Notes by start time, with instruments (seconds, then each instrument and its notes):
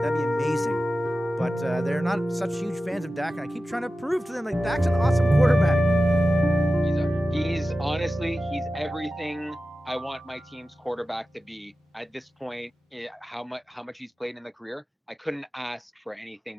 Already playing: harp A#2 F3 F4 G4, flute A#4
0.04 harp D4
0.37 harp G4
0.70 harp F4
1.05 harp G4
1.39 harp F3
1.77 harp G4
2.15 harp F4
2.53 harp G4
2.91 harp D4
3.29 harp G4
3.70 harp F4
4.11 harp G4
4.50 harp A#1, flute D5
4.78 harp F2
5.03 harp A#2
5.29 harp D3
5.56 harp F3
5.85 harp A#3
6.13 harp C4
6.42 harp D4
6.73 harp F4
7.04 harp G4
7.36 harp A#4
7.69 harp C5
8.03 harp D5
8.37 harp F5
8.74 harp G5
9.11 harp A#5
9.49 harp C6
9.88 harp D6
10.28 harp F6